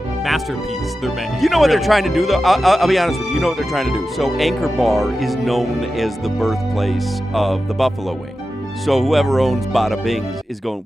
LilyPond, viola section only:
\new Staff \with { instrumentName = "Viola section" } { \time 4/4 \key g \major \tempo 4 = 117 << { g'8 g'8 g'8 g'8 g'8 g'8 g'8 g'8 | g'8 g'8 g'8 g'8 g'8 g'8 g'8 g'8 | g'4 g'4 a'8 g'8 fis'8 e'8 | d'4 b4 d'4 c'4 |
d'16 g'16 d'16 g'16 d'16 g'16 d'16 g'16 d'16 g'16 d'16 g'16 d'16 g'16 d'16 g'16 | } \\ { d'8 d'8 d'8 d'8 d'8 d'8 d'8 d'8 | e'8 e'8 e'8 e'8 e'8 e'8 e'8 e'8 | d'4 d'4 c'4 c'4 | b4 r2. |
g16 b16 g16 b16 g16 b16 g16 b16 g16 b16 g16 b16 g16 b16 g16 b16 | } >> }